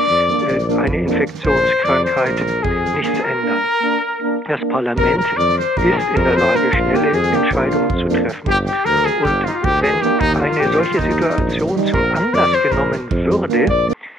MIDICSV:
0, 0, Header, 1, 7, 480
1, 0, Start_track
1, 0, Tempo, 390879
1, 1786, Time_signature, 9, 3, 24, 8
1, 7541, Tempo, 386598
1, 17216, End_track
2, 0, Start_track
2, 0, Title_t, "Flugelhorn"
2, 0, Program_c, 0, 56
2, 0, Note_on_c, 0, 74, 97
2, 1044, Note_off_c, 0, 74, 0
2, 1809, Note_on_c, 0, 72, 94
2, 2266, Note_on_c, 0, 74, 93
2, 2284, Note_off_c, 0, 72, 0
2, 2513, Note_off_c, 0, 74, 0
2, 2521, Note_on_c, 0, 72, 77
2, 2748, Note_on_c, 0, 70, 78
2, 2767, Note_off_c, 0, 72, 0
2, 3232, Note_on_c, 0, 68, 84
2, 3250, Note_off_c, 0, 70, 0
2, 3714, Note_off_c, 0, 68, 0
2, 3722, Note_on_c, 0, 68, 70
2, 3936, Note_on_c, 0, 70, 91
2, 3955, Note_off_c, 0, 68, 0
2, 5648, Note_off_c, 0, 70, 0
2, 6120, Note_on_c, 0, 70, 114
2, 6352, Note_off_c, 0, 70, 0
2, 6360, Note_on_c, 0, 70, 89
2, 6595, Note_on_c, 0, 74, 114
2, 6614, Note_off_c, 0, 70, 0
2, 6837, Note_off_c, 0, 74, 0
2, 6845, Note_on_c, 0, 72, 92
2, 7079, Note_on_c, 0, 70, 97
2, 7097, Note_off_c, 0, 72, 0
2, 7337, Note_on_c, 0, 68, 81
2, 7356, Note_off_c, 0, 70, 0
2, 7570, Note_on_c, 0, 70, 89
2, 7589, Note_off_c, 0, 68, 0
2, 7795, Note_on_c, 0, 72, 78
2, 7814, Note_off_c, 0, 70, 0
2, 8053, Note_on_c, 0, 70, 78
2, 8072, Note_off_c, 0, 72, 0
2, 8280, Note_on_c, 0, 65, 89
2, 8298, Note_off_c, 0, 70, 0
2, 8538, Note_on_c, 0, 67, 79
2, 8557, Note_off_c, 0, 65, 0
2, 8786, Note_on_c, 0, 68, 81
2, 8804, Note_off_c, 0, 67, 0
2, 9039, Note_on_c, 0, 67, 77
2, 9058, Note_off_c, 0, 68, 0
2, 9256, Note_off_c, 0, 67, 0
2, 9275, Note_on_c, 0, 65, 68
2, 9941, Note_off_c, 0, 65, 0
2, 10428, Note_on_c, 0, 67, 92
2, 10543, Note_off_c, 0, 67, 0
2, 10690, Note_on_c, 0, 67, 93
2, 10914, Note_on_c, 0, 70, 110
2, 10933, Note_off_c, 0, 67, 0
2, 11183, Note_on_c, 0, 68, 94
2, 11202, Note_off_c, 0, 70, 0
2, 11389, Note_on_c, 0, 67, 84
2, 11407, Note_off_c, 0, 68, 0
2, 11633, Note_on_c, 0, 65, 81
2, 11652, Note_off_c, 0, 67, 0
2, 11689, Note_on_c, 0, 63, 62
2, 11708, Note_off_c, 0, 65, 0
2, 11747, Note_on_c, 0, 65, 68
2, 11766, Note_off_c, 0, 63, 0
2, 11852, Note_on_c, 0, 67, 95
2, 11870, Note_off_c, 0, 65, 0
2, 12115, Note_off_c, 0, 67, 0
2, 12120, Note_on_c, 0, 68, 72
2, 12336, Note_on_c, 0, 67, 80
2, 12354, Note_off_c, 0, 68, 0
2, 12545, Note_on_c, 0, 63, 91
2, 12564, Note_off_c, 0, 67, 0
2, 12743, Note_off_c, 0, 63, 0
2, 12750, Note_on_c, 0, 67, 48
2, 12818, Note_on_c, 0, 65, 79
2, 12837, Note_off_c, 0, 67, 0
2, 13052, Note_on_c, 0, 67, 91
2, 13070, Note_off_c, 0, 65, 0
2, 13306, Note_on_c, 0, 65, 75
2, 13324, Note_off_c, 0, 67, 0
2, 13542, Note_on_c, 0, 63, 75
2, 13560, Note_off_c, 0, 65, 0
2, 14282, Note_off_c, 0, 63, 0
2, 14759, Note_on_c, 0, 70, 86
2, 14990, Note_off_c, 0, 70, 0
2, 15038, Note_on_c, 0, 70, 88
2, 15258, Note_on_c, 0, 74, 107
2, 15276, Note_off_c, 0, 70, 0
2, 15492, Note_on_c, 0, 72, 90
2, 15511, Note_off_c, 0, 74, 0
2, 15735, Note_on_c, 0, 70, 72
2, 15754, Note_off_c, 0, 72, 0
2, 15982, Note_off_c, 0, 70, 0
2, 16936, Note_on_c, 0, 74, 104
2, 17148, Note_off_c, 0, 74, 0
2, 17155, Note_on_c, 0, 74, 78
2, 17216, Note_off_c, 0, 74, 0
2, 17216, End_track
3, 0, Start_track
3, 0, Title_t, "Trumpet"
3, 0, Program_c, 1, 56
3, 0, Note_on_c, 1, 74, 120
3, 1052, Note_off_c, 1, 74, 0
3, 1785, Note_on_c, 1, 72, 122
3, 2255, Note_on_c, 1, 74, 120
3, 2274, Note_off_c, 1, 72, 0
3, 2497, Note_off_c, 1, 74, 0
3, 2505, Note_on_c, 1, 72, 93
3, 2751, Note_on_c, 1, 70, 91
3, 2770, Note_off_c, 1, 72, 0
3, 3227, Note_on_c, 1, 68, 96
3, 3245, Note_off_c, 1, 70, 0
3, 3711, Note_off_c, 1, 68, 0
3, 3729, Note_on_c, 1, 68, 84
3, 3976, Note_on_c, 1, 70, 112
3, 3994, Note_off_c, 1, 68, 0
3, 5668, Note_off_c, 1, 70, 0
3, 6111, Note_on_c, 1, 70, 104
3, 6347, Note_off_c, 1, 70, 0
3, 6356, Note_on_c, 1, 70, 105
3, 6595, Note_on_c, 1, 74, 120
3, 6613, Note_off_c, 1, 70, 0
3, 6849, Note_off_c, 1, 74, 0
3, 6861, Note_on_c, 1, 72, 91
3, 7093, Note_on_c, 1, 70, 100
3, 7111, Note_off_c, 1, 72, 0
3, 7344, Note_on_c, 1, 68, 85
3, 7362, Note_off_c, 1, 70, 0
3, 7562, Note_on_c, 1, 70, 104
3, 7581, Note_off_c, 1, 68, 0
3, 7817, Note_on_c, 1, 72, 117
3, 7836, Note_off_c, 1, 70, 0
3, 8056, Note_on_c, 1, 70, 101
3, 8075, Note_off_c, 1, 72, 0
3, 8278, Note_on_c, 1, 65, 97
3, 8297, Note_off_c, 1, 70, 0
3, 8552, Note_on_c, 1, 67, 86
3, 8570, Note_off_c, 1, 65, 0
3, 8781, Note_on_c, 1, 68, 100
3, 8799, Note_off_c, 1, 67, 0
3, 9041, Note_on_c, 1, 67, 88
3, 9060, Note_off_c, 1, 68, 0
3, 9257, Note_off_c, 1, 67, 0
3, 9282, Note_on_c, 1, 65, 83
3, 9944, Note_off_c, 1, 65, 0
3, 10463, Note_on_c, 1, 67, 127
3, 10570, Note_off_c, 1, 67, 0
3, 10690, Note_on_c, 1, 67, 101
3, 10906, Note_on_c, 1, 70, 117
3, 10924, Note_off_c, 1, 67, 0
3, 11157, Note_on_c, 1, 68, 102
3, 11176, Note_off_c, 1, 70, 0
3, 11383, Note_on_c, 1, 67, 101
3, 11402, Note_off_c, 1, 68, 0
3, 11642, Note_on_c, 1, 65, 76
3, 11661, Note_off_c, 1, 67, 0
3, 11680, Note_on_c, 1, 63, 68
3, 11699, Note_off_c, 1, 65, 0
3, 11760, Note_on_c, 1, 65, 98
3, 11778, Note_off_c, 1, 63, 0
3, 11893, Note_on_c, 1, 67, 118
3, 11912, Note_off_c, 1, 65, 0
3, 12105, Note_off_c, 1, 67, 0
3, 12113, Note_on_c, 1, 68, 105
3, 12351, Note_on_c, 1, 67, 101
3, 12370, Note_off_c, 1, 68, 0
3, 12581, Note_on_c, 1, 63, 122
3, 12600, Note_off_c, 1, 67, 0
3, 12760, Note_off_c, 1, 63, 0
3, 12767, Note_on_c, 1, 67, 65
3, 12836, Note_on_c, 1, 65, 89
3, 12855, Note_off_c, 1, 67, 0
3, 13070, Note_on_c, 1, 67, 92
3, 13089, Note_off_c, 1, 65, 0
3, 13315, Note_on_c, 1, 65, 90
3, 13334, Note_off_c, 1, 67, 0
3, 13541, Note_on_c, 1, 63, 81
3, 13560, Note_off_c, 1, 65, 0
3, 14282, Note_off_c, 1, 63, 0
3, 14734, Note_on_c, 1, 70, 105
3, 14976, Note_off_c, 1, 70, 0
3, 15006, Note_on_c, 1, 70, 97
3, 15239, Note_on_c, 1, 74, 123
3, 15257, Note_off_c, 1, 70, 0
3, 15486, Note_on_c, 1, 72, 103
3, 15505, Note_off_c, 1, 74, 0
3, 15703, Note_on_c, 1, 70, 83
3, 15722, Note_off_c, 1, 72, 0
3, 15965, Note_off_c, 1, 70, 0
3, 16923, Note_on_c, 1, 74, 99
3, 17151, Note_off_c, 1, 74, 0
3, 17176, Note_on_c, 1, 74, 94
3, 17216, Note_off_c, 1, 74, 0
3, 17216, End_track
4, 0, Start_track
4, 0, Title_t, "French horn"
4, 0, Program_c, 2, 60
4, 375, Note_on_c, 2, 62, 58
4, 568, Note_off_c, 2, 62, 0
4, 848, Note_on_c, 2, 62, 72
4, 1040, Note_off_c, 2, 62, 0
4, 1327, Note_on_c, 2, 62, 72
4, 1510, Note_off_c, 2, 62, 0
4, 3728, Note_on_c, 2, 62, 55
4, 3920, Note_off_c, 2, 62, 0
4, 4214, Note_on_c, 2, 62, 58
4, 4407, Note_off_c, 2, 62, 0
4, 4703, Note_on_c, 2, 62, 64
4, 4895, Note_off_c, 2, 62, 0
4, 5178, Note_on_c, 2, 62, 60
4, 5368, Note_off_c, 2, 62, 0
4, 5653, Note_on_c, 2, 62, 53
4, 5834, Note_off_c, 2, 62, 0
4, 8045, Note_on_c, 2, 62, 65
4, 8237, Note_off_c, 2, 62, 0
4, 8520, Note_on_c, 2, 62, 66
4, 8716, Note_off_c, 2, 62, 0
4, 9006, Note_on_c, 2, 62, 68
4, 9202, Note_off_c, 2, 62, 0
4, 9501, Note_on_c, 2, 62, 68
4, 9690, Note_off_c, 2, 62, 0
4, 9965, Note_on_c, 2, 62, 76
4, 10149, Note_off_c, 2, 62, 0
4, 12362, Note_on_c, 2, 62, 60
4, 12555, Note_off_c, 2, 62, 0
4, 14525, Note_on_c, 2, 63, 57
4, 14716, Note_off_c, 2, 63, 0
4, 16670, Note_on_c, 2, 62, 62
4, 16864, Note_off_c, 2, 62, 0
4, 17169, Note_on_c, 2, 62, 61
4, 17216, Note_off_c, 2, 62, 0
4, 17216, End_track
5, 0, Start_track
5, 0, Title_t, "Euphonium"
5, 0, Program_c, 3, 58
5, 357, Note_on_c, 3, 58, 59
5, 554, Note_off_c, 3, 58, 0
5, 835, Note_on_c, 3, 58, 65
5, 1029, Note_off_c, 3, 58, 0
5, 1317, Note_on_c, 3, 58, 68
5, 1502, Note_off_c, 3, 58, 0
5, 3714, Note_on_c, 3, 58, 60
5, 3909, Note_off_c, 3, 58, 0
5, 4192, Note_on_c, 3, 58, 61
5, 4390, Note_off_c, 3, 58, 0
5, 4679, Note_on_c, 3, 58, 56
5, 4877, Note_off_c, 3, 58, 0
5, 5184, Note_on_c, 3, 58, 56
5, 5374, Note_off_c, 3, 58, 0
5, 5647, Note_on_c, 3, 58, 49
5, 5830, Note_off_c, 3, 58, 0
5, 8026, Note_on_c, 3, 58, 68
5, 8222, Note_off_c, 3, 58, 0
5, 8515, Note_on_c, 3, 58, 68
5, 8712, Note_off_c, 3, 58, 0
5, 8993, Note_on_c, 3, 58, 72
5, 9192, Note_off_c, 3, 58, 0
5, 9495, Note_on_c, 3, 58, 75
5, 9686, Note_off_c, 3, 58, 0
5, 9976, Note_on_c, 3, 58, 75
5, 10158, Note_off_c, 3, 58, 0
5, 12370, Note_on_c, 3, 58, 72
5, 12561, Note_off_c, 3, 58, 0
5, 14514, Note_on_c, 3, 55, 65
5, 14708, Note_off_c, 3, 55, 0
5, 16669, Note_on_c, 3, 58, 78
5, 16863, Note_off_c, 3, 58, 0
5, 17153, Note_on_c, 3, 58, 64
5, 17216, Note_off_c, 3, 58, 0
5, 17216, End_track
6, 0, Start_track
6, 0, Title_t, "Tuba"
6, 0, Program_c, 4, 58
6, 113, Note_on_c, 4, 41, 89
6, 380, Note_off_c, 4, 41, 0
6, 599, Note_on_c, 4, 34, 97
6, 1091, Note_on_c, 4, 41, 87
6, 1109, Note_off_c, 4, 34, 0
6, 1475, Note_off_c, 4, 41, 0
6, 1795, Note_on_c, 4, 34, 92
6, 2061, Note_off_c, 4, 34, 0
6, 2276, Note_on_c, 4, 41, 90
6, 2544, Note_off_c, 4, 41, 0
6, 2768, Note_on_c, 4, 34, 91
6, 3244, Note_on_c, 4, 41, 80
6, 3262, Note_off_c, 4, 34, 0
6, 3631, Note_off_c, 4, 41, 0
6, 6107, Note_on_c, 4, 34, 89
6, 6374, Note_off_c, 4, 34, 0
6, 6590, Note_on_c, 4, 41, 97
6, 6857, Note_off_c, 4, 41, 0
6, 7082, Note_on_c, 4, 34, 101
6, 7347, Note_off_c, 4, 34, 0
6, 7565, Note_on_c, 4, 41, 100
6, 7950, Note_off_c, 4, 41, 0
6, 8279, Note_on_c, 4, 34, 97
6, 8543, Note_off_c, 4, 34, 0
6, 8760, Note_on_c, 4, 41, 94
6, 9026, Note_off_c, 4, 41, 0
6, 9253, Note_on_c, 4, 34, 104
6, 9518, Note_off_c, 4, 34, 0
6, 9742, Note_on_c, 4, 41, 93
6, 10124, Note_off_c, 4, 41, 0
6, 10433, Note_on_c, 4, 31, 98
6, 10700, Note_off_c, 4, 31, 0
6, 10923, Note_on_c, 4, 38, 90
6, 11189, Note_off_c, 4, 38, 0
6, 11406, Note_on_c, 4, 31, 95
6, 11672, Note_off_c, 4, 31, 0
6, 11881, Note_on_c, 4, 38, 88
6, 12268, Note_off_c, 4, 38, 0
6, 12595, Note_on_c, 4, 39, 107
6, 12860, Note_off_c, 4, 39, 0
6, 13087, Note_on_c, 4, 34, 94
6, 13351, Note_off_c, 4, 34, 0
6, 13568, Note_on_c, 4, 39, 90
6, 13833, Note_off_c, 4, 39, 0
6, 14048, Note_on_c, 4, 34, 89
6, 14432, Note_off_c, 4, 34, 0
6, 14747, Note_on_c, 4, 34, 104
6, 15013, Note_off_c, 4, 34, 0
6, 15227, Note_on_c, 4, 41, 87
6, 15496, Note_off_c, 4, 41, 0
6, 15712, Note_on_c, 4, 34, 99
6, 15981, Note_off_c, 4, 34, 0
6, 16191, Note_on_c, 4, 41, 104
6, 16578, Note_off_c, 4, 41, 0
6, 16902, Note_on_c, 4, 34, 93
6, 17169, Note_off_c, 4, 34, 0
6, 17216, End_track
7, 0, Start_track
7, 0, Title_t, "Drums"
7, 88, Note_on_c, 9, 38, 21
7, 211, Note_off_c, 9, 38, 0
7, 348, Note_on_c, 9, 38, 25
7, 466, Note_off_c, 9, 38, 0
7, 466, Note_on_c, 9, 38, 23
7, 583, Note_off_c, 9, 38, 0
7, 583, Note_on_c, 9, 38, 25
7, 706, Note_off_c, 9, 38, 0
7, 718, Note_on_c, 9, 38, 23
7, 841, Note_off_c, 9, 38, 0
7, 843, Note_on_c, 9, 38, 25
7, 966, Note_off_c, 9, 38, 0
7, 1072, Note_on_c, 9, 36, 82
7, 1194, Note_off_c, 9, 36, 0
7, 1312, Note_on_c, 9, 38, 24
7, 1435, Note_off_c, 9, 38, 0
7, 1546, Note_on_c, 9, 38, 24
7, 1649, Note_off_c, 9, 38, 0
7, 1649, Note_on_c, 9, 38, 25
7, 1772, Note_off_c, 9, 38, 0
7, 1776, Note_on_c, 9, 36, 69
7, 1898, Note_off_c, 9, 36, 0
7, 1910, Note_on_c, 9, 38, 23
7, 2028, Note_off_c, 9, 38, 0
7, 2028, Note_on_c, 9, 38, 24
7, 2151, Note_off_c, 9, 38, 0
7, 2262, Note_on_c, 9, 38, 21
7, 2385, Note_off_c, 9, 38, 0
7, 2522, Note_on_c, 9, 38, 23
7, 2645, Note_off_c, 9, 38, 0
7, 2652, Note_on_c, 9, 38, 26
7, 2762, Note_off_c, 9, 38, 0
7, 2762, Note_on_c, 9, 38, 28
7, 2884, Note_off_c, 9, 38, 0
7, 2893, Note_on_c, 9, 38, 27
7, 3016, Note_off_c, 9, 38, 0
7, 3026, Note_on_c, 9, 38, 27
7, 3149, Note_off_c, 9, 38, 0
7, 3248, Note_on_c, 9, 36, 84
7, 3371, Note_off_c, 9, 36, 0
7, 3502, Note_on_c, 9, 38, 30
7, 3625, Note_off_c, 9, 38, 0
7, 3718, Note_on_c, 9, 38, 31
7, 3841, Note_off_c, 9, 38, 0
7, 3847, Note_on_c, 9, 38, 29
7, 3970, Note_off_c, 9, 38, 0
7, 6110, Note_on_c, 9, 36, 80
7, 6232, Note_off_c, 9, 36, 0
7, 6389, Note_on_c, 9, 38, 33
7, 6512, Note_off_c, 9, 38, 0
7, 6620, Note_on_c, 9, 38, 29
7, 6742, Note_off_c, 9, 38, 0
7, 6743, Note_on_c, 9, 38, 28
7, 6866, Note_off_c, 9, 38, 0
7, 6871, Note_on_c, 9, 38, 29
7, 6993, Note_off_c, 9, 38, 0
7, 7084, Note_on_c, 9, 36, 74
7, 7094, Note_on_c, 9, 38, 28
7, 7207, Note_off_c, 9, 36, 0
7, 7217, Note_off_c, 9, 38, 0
7, 7354, Note_on_c, 9, 38, 32
7, 7477, Note_off_c, 9, 38, 0
7, 7574, Note_on_c, 9, 36, 88
7, 7698, Note_off_c, 9, 36, 0
7, 7831, Note_on_c, 9, 38, 27
7, 7955, Note_off_c, 9, 38, 0
7, 8049, Note_on_c, 9, 38, 29
7, 8173, Note_off_c, 9, 38, 0
7, 8273, Note_on_c, 9, 36, 96
7, 8397, Note_off_c, 9, 36, 0
7, 8537, Note_on_c, 9, 38, 29
7, 8661, Note_off_c, 9, 38, 0
7, 8763, Note_on_c, 9, 38, 27
7, 8888, Note_off_c, 9, 38, 0
7, 8891, Note_on_c, 9, 38, 31
7, 9009, Note_off_c, 9, 38, 0
7, 9009, Note_on_c, 9, 38, 27
7, 9133, Note_off_c, 9, 38, 0
7, 9238, Note_on_c, 9, 36, 65
7, 9240, Note_on_c, 9, 38, 30
7, 9362, Note_off_c, 9, 36, 0
7, 9364, Note_off_c, 9, 38, 0
7, 9481, Note_on_c, 9, 38, 31
7, 9605, Note_off_c, 9, 38, 0
7, 9723, Note_on_c, 9, 36, 88
7, 9847, Note_off_c, 9, 36, 0
7, 9962, Note_on_c, 9, 38, 31
7, 10086, Note_off_c, 9, 38, 0
7, 10197, Note_on_c, 9, 38, 27
7, 10321, Note_off_c, 9, 38, 0
7, 10423, Note_on_c, 9, 36, 90
7, 10547, Note_off_c, 9, 36, 0
7, 10668, Note_on_c, 9, 38, 29
7, 10792, Note_off_c, 9, 38, 0
7, 10906, Note_on_c, 9, 38, 25
7, 11030, Note_off_c, 9, 38, 0
7, 11035, Note_on_c, 9, 38, 29
7, 11159, Note_off_c, 9, 38, 0
7, 11171, Note_on_c, 9, 38, 26
7, 11295, Note_off_c, 9, 38, 0
7, 11401, Note_on_c, 9, 36, 62
7, 11409, Note_on_c, 9, 38, 30
7, 11525, Note_off_c, 9, 36, 0
7, 11534, Note_off_c, 9, 38, 0
7, 11660, Note_on_c, 9, 38, 31
7, 11784, Note_off_c, 9, 38, 0
7, 11887, Note_on_c, 9, 36, 93
7, 12011, Note_off_c, 9, 36, 0
7, 12137, Note_on_c, 9, 38, 31
7, 12261, Note_off_c, 9, 38, 0
7, 12358, Note_on_c, 9, 38, 27
7, 12482, Note_off_c, 9, 38, 0
7, 12590, Note_on_c, 9, 36, 96
7, 12714, Note_off_c, 9, 36, 0
7, 12739, Note_on_c, 9, 38, 28
7, 12863, Note_off_c, 9, 38, 0
7, 12975, Note_on_c, 9, 38, 24
7, 13093, Note_off_c, 9, 38, 0
7, 13093, Note_on_c, 9, 38, 27
7, 13210, Note_off_c, 9, 38, 0
7, 13210, Note_on_c, 9, 38, 28
7, 13334, Note_off_c, 9, 38, 0
7, 13352, Note_on_c, 9, 38, 26
7, 13467, Note_off_c, 9, 38, 0
7, 13467, Note_on_c, 9, 38, 30
7, 13563, Note_on_c, 9, 36, 70
7, 13566, Note_off_c, 9, 38, 0
7, 13566, Note_on_c, 9, 38, 30
7, 13687, Note_off_c, 9, 36, 0
7, 13691, Note_off_c, 9, 38, 0
7, 13695, Note_on_c, 9, 38, 32
7, 13820, Note_off_c, 9, 38, 0
7, 13827, Note_on_c, 9, 38, 33
7, 13943, Note_off_c, 9, 38, 0
7, 13943, Note_on_c, 9, 38, 25
7, 14047, Note_on_c, 9, 36, 96
7, 14067, Note_off_c, 9, 38, 0
7, 14171, Note_off_c, 9, 36, 0
7, 14173, Note_on_c, 9, 38, 30
7, 14290, Note_off_c, 9, 38, 0
7, 14290, Note_on_c, 9, 38, 35
7, 14403, Note_off_c, 9, 38, 0
7, 14403, Note_on_c, 9, 38, 31
7, 14522, Note_off_c, 9, 38, 0
7, 14522, Note_on_c, 9, 38, 30
7, 14628, Note_off_c, 9, 38, 0
7, 14628, Note_on_c, 9, 38, 29
7, 14737, Note_on_c, 9, 36, 85
7, 14752, Note_off_c, 9, 38, 0
7, 14862, Note_off_c, 9, 36, 0
7, 14997, Note_on_c, 9, 38, 31
7, 15121, Note_off_c, 9, 38, 0
7, 15227, Note_on_c, 9, 38, 28
7, 15351, Note_off_c, 9, 38, 0
7, 15351, Note_on_c, 9, 38, 29
7, 15469, Note_off_c, 9, 38, 0
7, 15469, Note_on_c, 9, 38, 27
7, 15593, Note_off_c, 9, 38, 0
7, 15697, Note_on_c, 9, 38, 31
7, 15707, Note_on_c, 9, 36, 71
7, 15821, Note_off_c, 9, 38, 0
7, 15831, Note_off_c, 9, 36, 0
7, 15958, Note_on_c, 9, 38, 33
7, 16082, Note_off_c, 9, 38, 0
7, 16193, Note_on_c, 9, 36, 96
7, 16318, Note_off_c, 9, 36, 0
7, 16433, Note_on_c, 9, 38, 29
7, 16558, Note_off_c, 9, 38, 0
7, 16669, Note_on_c, 9, 38, 29
7, 16793, Note_off_c, 9, 38, 0
7, 16893, Note_on_c, 9, 36, 87
7, 17017, Note_off_c, 9, 36, 0
7, 17159, Note_on_c, 9, 38, 33
7, 17216, Note_off_c, 9, 38, 0
7, 17216, End_track
0, 0, End_of_file